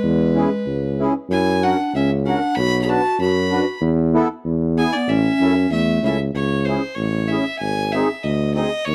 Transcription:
0.00 0.45 E2 loud
0.00 1.01 G#3 medium
0.00 1.01 B4 medium
0.35 0.49 C#4 medium
0.35 0.50 E4 medium
0.35 0.50 G#4 medium
0.66 1.08 C#2 medium
1.00 1.13 C#4 medium
1.00 1.14 E4 medium
1.00 1.14 G#4 medium
1.30 1.71 F#2 loud
1.30 1.65 E4 medium
1.30 1.65 G#5 loud
1.62 1.76 C#4 medium
1.62 1.94 D4 medium
1.62 1.76 F#4 medium
1.62 1.77 A#4 medium
1.62 1.94 F#5 medium
1.94 2.34 C#2 medium
1.94 2.10 C#4 medium
1.94 2.10 E5 medium
2.25 2.39 C#4 medium
2.25 2.60 D4 medium
2.25 2.40 F#4 medium
2.25 2.40 A#4 medium
2.25 2.57 F#5 loud
2.55 2.97 B1 loud
2.55 2.83 F#4 medium
2.55 2.81 B5 loud
2.82 2.94 G#4 medium
2.82 2.91 B5 medium
2.87 3.01 D4 medium
2.87 3.02 F#4 medium
2.87 3.02 B4 medium
2.87 3.19 A5 loud
2.92 3.21 F#4 medium
3.19 3.59 F#2 medium
3.19 3.78 F#4 medium
3.19 3.78 B5 loud
3.51 3.65 D4 medium
3.51 3.65 F#4 medium
3.51 3.65 B4 medium
3.81 4.22 E2 loud
4.13 4.27 B3 medium
4.13 4.28 E4 medium
4.13 4.28 A4 loud
4.44 4.85 E2 medium
4.77 4.91 B3 medium
4.77 4.91 E4 medium
4.77 4.97 E4 medium
4.77 4.91 G#4 medium
4.77 4.95 G#5 loud
4.93 5.11 B3 medium
4.93 5.11 D5 medium
5.07 5.29 A1 loud
5.07 5.71 C#4 medium
5.07 5.71 E5 loud
5.39 5.67 F#2 medium
5.39 5.54 C#4 medium
5.39 5.54 E4 medium
5.39 5.55 A4 medium
5.70 6.00 E2 medium
5.70 6.16 A3 medium
5.70 6.02 E5 medium
6.03 6.31 C#2 medium
6.03 6.17 C#4 medium
6.03 6.18 E4 medium
6.03 6.19 A4 medium
6.03 6.19 E5 medium
6.34 6.76 C#2 medium
6.34 6.67 C#5 loud
6.65 6.81 C#4 medium
6.65 6.81 E4 medium
6.65 6.96 C5 medium
6.70 6.82 G#4 medium
6.95 7.38 A1 medium
6.95 7.29 C#5 medium
7.28 7.44 C#4 medium
7.28 7.45 E4 medium
7.28 7.58 E5 medium
7.32 7.45 G#4 medium
7.58 8.02 G#1 medium
7.58 7.94 G#5 loud
7.92 8.08 C4 medium
7.92 8.08 D#4 medium
7.92 8.08 G#4 medium
7.92 8.25 E5 medium
8.23 8.65 D2 medium
8.23 8.53 D#5 medium
8.54 8.69 C4 medium
8.54 8.70 D#4 medium
8.54 8.70 G#4 medium
8.54 8.86 D#5 medium
8.85 8.94 D#2 loud
8.85 8.94 C#5 loud

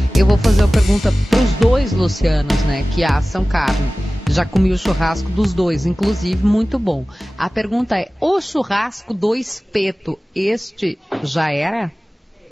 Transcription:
0.15 0.36 B1 loud
0.15 closed hi-hat medium
0.15 high tom medium
0.30 mid tom medium
0.44 0.65 F#1 medium
0.44 mid tom loud
0.44 open hi-hat medium
0.59 floor tom loud
0.74 0.94 G1 loud
0.74 kick loud
0.74 crash medium
1.03 1.24 G1 loud
1.33 1.53 G1 loud
1.33 snare loud
1.62 1.83 G1 medium
1.62 kick loud
1.92 2.12 G1 loud
2.21 2.41 G1 loud
2.50 2.71 F#1 loud
2.50 snare loud
2.80 3.00 F#1 medium
3.09 3.30 G1 loud
3.09 kick loud
3.39 3.59 G1 loud
3.68 3.89 G1 loud
3.68 snare loud
3.97 4.18 G1 loud
4.27 4.47 G1 loud
4.27 kick medium
4.56 4.77 G1 loud
4.56 kick medium
4.85 5.06 F#1 loud
4.85 snare loud
5.15 5.56 C2 loud
5.44 kick loud
5.74 5.94 C2 loud
6.03 6.24 C2 loud
6.03 snare loud
6.33 6.53 C2 medium
6.33 kick medium
6.62 6.83 C2 loud
6.91 7.12 C2 loud
7.21 7.41 C2 medium
7.21 snare loud
7.50 7.71 B1 medium
7.80 8.00 C2 loud
7.80 kick loud
8.09 8.30 C2 loud
8.38 8.59 C2 loud
8.38 snare loud
8.68 8.88 C2 loud
8.97 9.18 C2 loud
8.97 kick medium
8.97 high tom medium
9.12 high tom medium
9.27 9.47 C2 loud
9.41 mid tom medium
9.56 9.77 B1 medium
9.56 mid tom medium
9.85 10.06 B1 medium
9.85 floor tom medium
10.00 floor tom medium

